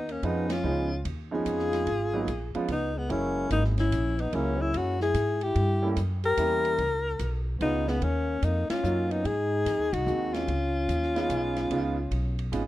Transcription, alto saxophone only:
0.00 0.13 D#4 medium
0.11 0.26 C#4 medium
0.24 0.51 D#4 medium
0.52 1.02 F4 medium
1.35 2.52 G#4 loud
2.72 2.99 D#4 medium
2.98 3.13 B3 medium
3.11 3.52 C#4 loud
3.52 3.64 D#4 medium
3.80 4.22 E4 medium
4.21 4.36 D#4 medium
4.35 4.63 C#4 medium
4.62 4.79 E4 medium
4.77 5.02 F#4 medium
5.03 5.44 G#4 loud
5.43 5.97 G4 loud
6.25 7.44 A#4 loud
7.62 7.90 D#4 loud
7.89 8.05 B3 medium
8.03 8.45 C#4 loud
8.44 8.69 D#4 medium
8.70 9.13 F4 loud
9.11 9.27 D#4 medium
9.26 9.94 G#4 loud
9.93 10.35 F#4 loud
10.34 12.53 F4 loud

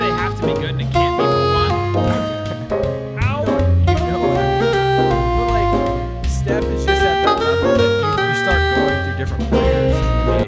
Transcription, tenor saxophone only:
0.00 0.43 G#4 loud
0.95 1.21 F4 medium
1.20 1.72 G#4 loud
1.70 1.94 F4 medium
1.97 2.67 D#4 medium
3.87 3.90 F4 medium
3.95 4.02 D#4 medium
4.00 4.38 F4 medium
4.37 4.63 G4 loud
4.61 4.75 A#4 medium
4.73 5.12 G4 loud
5.11 6.24 F4 medium
6.88 6.99 G4 loud
7.00 7.23 G4 loud
7.27 7.32 G#4 loud
7.40 7.66 A#4 loud
7.65 7.77 C#5 loud
7.78 8.05 A#4 loud
8.03 8.15 G#4 medium
8.17 9.24 G4 loud
9.55 9.94 C4 medium
9.92 10.41 D#4 medium

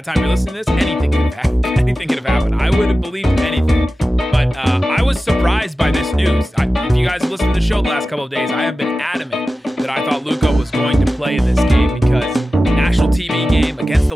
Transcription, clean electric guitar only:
0.15 0.34 B3 medium
0.15 0.34 D#4 medium
0.15 0.34 A4 medium
0.15 0.33 D5 medium
0.34 muted clean electric guitar stroke soft
0.47 muted clean electric guitar stroke soft
0.67 0.77 B3 soft
0.67 0.77 D#4 soft
0.67 0.77 A4 medium
0.67 0.77 D#5 soft
0.80 0.98 B3 medium
0.80 0.98 D#4 medium
0.80 0.99 A4 medium
0.80 0.99 D5 medium
1.00 muted clean electric guitar stroke soft
1.12 1.26 B3 medium
1.12 1.27 D#4 medium
1.12 1.27 A4 medium
1.12 1.27 D5 medium
1.32 muted clean electric guitar stroke soft
1.45 muted clean electric guitar stroke medium
1.64 1.76 B3 medium
1.64 1.76 D#4 medium
1.64 1.76 A4 medium
1.64 1.76 D#5 medium
1.77 muted clean electric guitar stroke soft
1.96 muted clean electric guitar stroke soft
2.09 muted clean electric guitar stroke soft
2.28 2.39 B3 medium
2.28 2.40 D#4 medium
2.28 2.40 A4 medium
2.28 2.40 D5 medium
2.41 muted clean electric guitar stroke soft
2.60 muted clean electric guitar stroke soft
2.72 2.91 B3 medium
2.72 2.91 D#4 medium
2.72 2.91 A4 medium
2.72 2.90 D5 medium
2.91 muted clean electric guitar stroke soft
3.04 muted clean electric guitar stroke soft
3.24 3.34 B3 soft
3.24 3.34 D#4 medium
3.24 3.34 A4 medium
3.24 3.33 D#5 medium
3.36 3.55 B3 medium
3.36 3.55 D#4 medium
3.36 3.55 A4 medium
3.36 3.54 D5 medium
3.55 muted clean electric guitar stroke soft
3.68 3.83 B3 medium
3.68 3.83 D#4 medium
3.68 3.83 A4 medium
3.68 3.83 D5 medium
3.88 muted clean electric guitar stroke soft
4.00 muted clean electric guitar stroke soft
4.19 4.30 B3 medium
4.19 4.31 D#4 medium
4.19 4.31 A4 medium
4.19 4.32 D#5 medium
4.32 muted clean electric guitar stroke soft
4.51 muted clean electric guitar stroke soft
4.63 muted clean electric guitar stroke soft
4.83 4.95 B3 medium
4.83 4.95 D#4 medium
4.83 4.95 A4 medium
4.83 4.96 D5 medium
4.96 muted clean electric guitar stroke soft
5.16 muted clean electric guitar stroke soft
5.28 5.47 B3 medium
5.28 5.47 D#4 medium
5.28 5.46 A4 medium
5.28 5.46 D5 medium
5.47 muted clean electric guitar stroke soft
5.61 muted clean electric guitar stroke soft
5.80 5.90 B3 medium
5.80 5.90 D#4 soft
5.80 5.90 A4 soft
5.80 5.90 D#5 medium
5.93 6.12 B3 medium
5.93 6.12 D#4 medium
5.93 6.11 A4 medium
5.93 6.11 D5 medium
6.12 muted clean electric guitar stroke soft
6.25 6.40 B3 medium
6.25 6.40 D#4 medium
6.25 6.40 A4 medium
6.25 6.40 D5 medium
6.44 muted clean electric guitar stroke soft
6.57 muted clean electric guitar stroke soft
6.75 6.88 B3 medium
6.75 6.88 D#4 medium
6.75 6.88 A4 medium
6.75 6.89 D#5 medium
6.89 muted clean electric guitar stroke soft
7.07 muted clean electric guitar stroke soft
7.20 muted clean electric guitar stroke soft
7.39 7.51 B3 medium
7.39 7.51 D#4 medium
7.39 7.52 A4 medium
7.39 7.52 D5 medium
7.53 muted clean electric guitar stroke soft
7.72 muted clean electric guitar stroke soft
7.85 8.04 B3 medium
7.85 8.04 D#4 medium
7.85 8.04 A4 medium
7.85 8.03 D5 medium
8.05 muted clean electric guitar stroke soft
8.17 muted clean electric guitar stroke soft
8.36 8.47 B3 soft
8.36 8.46 D#4 soft
8.36 8.46 A4 medium
8.36 8.46 D#5 medium
8.49 8.67 B3 medium
8.49 8.68 D#4 medium
8.49 8.68 A4 medium
8.49 8.67 D5 medium
8.68 muted clean electric guitar stroke soft
8.81 8.96 B3 medium
8.81 8.96 D#4 medium
8.81 8.96 A4 medium
8.81 8.96 D5 medium
9.01 muted clean electric guitar stroke soft
9.14 muted clean electric guitar stroke soft
9.33 9.44 B3 medium
9.33 9.45 D#4 medium
9.33 9.45 A4 medium
9.33 9.45 D#5 medium
9.45 muted clean electric guitar stroke soft
9.65 muted clean electric guitar stroke soft
9.77 muted clean electric guitar stroke soft
9.96 10.08 B3 medium
9.96 10.09 D#4 medium
9.96 10.09 A4 medium
9.96 10.09 D5 medium
10.09 muted clean electric guitar stroke soft
10.29 muted clean electric guitar stroke medium
10.73 10.92 B3 medium
10.73 10.92 D#4 medium
10.73 10.92 A4 medium
10.73 10.92 D5 medium
11.06 muted clean electric guitar stroke soft
11.25 muted clean electric guitar stroke soft
11.57 11.69 B3 medium
11.57 11.69 D#4 medium
11.57 11.69 A4 medium
11.57 11.70 D5 medium
11.70 11.92 B3 medium
11.70 11.93 D#4 medium
11.70 11.93 A4 loud
11.70 11.93 D5 medium
12.02 muted clean electric guitar stroke soft
12.21 12.31 B3 medium
12.21 12.31 D#4 medium
12.21 12.31 A4 medium
12.21 12.31 D5 medium
12.53 muted clean electric guitar stroke soft
12.65 12.84 B3 medium
12.65 12.84 D#4 medium
12.65 12.84 A4 medium
12.65 12.84 D5 medium
12.85 muted clean electric guitar stroke soft
13.29 13.48 B3 medium
13.29 13.48 D#4 medium
13.29 13.48 A4 loud
13.29 13.48 D5 medium
13.61 muted clean electric guitar stroke soft
13.80 muted clean electric guitar stroke soft

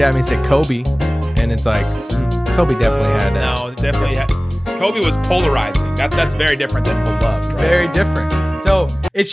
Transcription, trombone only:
0.00 0.29 F4 loud
0.27 0.64 F#4 loud
1.77 2.15 D#4 medium
2.13 2.50 F4 loud
2.49 2.87 F#4 loud
2.85 3.23 G#4 loud
3.22 3.57 A#4 loud
4.66 5.03 A#3 medium
5.02 5.41 C4 loud
5.39 5.77 C#4 loud
5.76 6.11 D#4 loud
6.12 6.28 F4 loud
6.49 7.60 D#4 loud
7.59 7.97 C#4 loud
7.96 8.79 D#4 loud

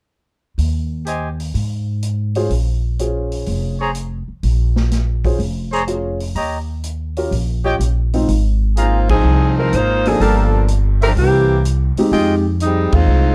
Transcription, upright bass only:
0.58 1.50 D#2 medium
1.54 2.47 G#2 medium
2.50 3.42 A#1 medium
3.47 4.24 F1 medium
4.28 muted upright bass stroke soft
4.43 5.35 A#1 medium
5.39 6.31 F1 medium
6.35 7.28 D#2 medium
7.31 7.76 A#1 medium
7.79 8.24 A#1 medium
8.28 9.20 G#1 medium
9.24 9.69 C2 medium
9.72 10.17 G#1 medium
10.20 11.12 G1 medium
11.16 11.93 C2 medium
11.97 muted upright bass stroke soft
12.12 12.89 F2 medium
12.93 13.06 D#2 medium
13.07 13.35 C2 medium

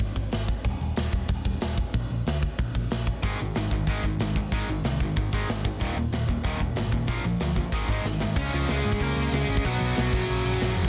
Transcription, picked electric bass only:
0.16 0.26 G#1 medium
0.33 0.52 G#1 medium
0.64 0.74 D#1 medium
0.81 0.91 D#1 medium
0.98 1.07 D#1 medium
1.13 1.23 D#1 medium
1.29 1.39 D#1 medium
1.45 1.55 D#1 medium
1.63 1.82 D#1 medium
1.94 2.04 A#1 medium
2.10 2.20 A#1 medium
2.26 2.46 D2 medium
2.59 2.69 A#1 medium
2.75 2.85 A#1 medium
2.92 3.11 A#1 medium
3.24 3.33 G#1 medium
3.42 3.51 G#1 medium
3.56 3.66 G#1 medium
3.71 3.81 G#1 medium
3.88 3.97 G#1 medium
4.04 4.14 G#1 medium
4.20 4.39 G#1 medium
4.52 4.62 G#1 medium
4.69 4.78 G#1 medium
4.84 5.03 C2 medium
5.17 5.27 G#1 medium
5.33 5.43 G#1 medium
5.49 5.68 G#1 medium
5.81 5.91 D#1 medium
5.96 6.06 D#1 medium
6.12 6.22 D#1 medium
6.29 6.38 D#1 medium
6.45 6.54 D#1 medium
6.60 6.70 D#1 medium
6.76 6.96 G#1 medium
7.08 7.18 A#1 medium
7.25 7.34 A#1 medium
7.41 7.60 D2 medium
7.72 7.82 G#1 medium
7.89 7.98 G#1 medium
8.04 8.24 G#1 medium
8.37 8.48 C#2 medium
8.53 8.64 C#2 medium
8.70 8.81 C#2 medium
8.85 8.96 G#2 medium
9.01 9.12 C#2 loud
9.16 9.28 C#2 medium
9.32 9.43 C#2 medium
9.48 9.59 G#1 medium
9.65 9.76 B1 loud
9.81 9.92 B1 loud
9.97 10.08 B1 medium
10.13 10.24 A#1 medium
10.30 10.41 A#1 loud
10.45 10.56 A#1 medium
10.61 10.72 A#1 medium
10.77 10.88 F1 loud

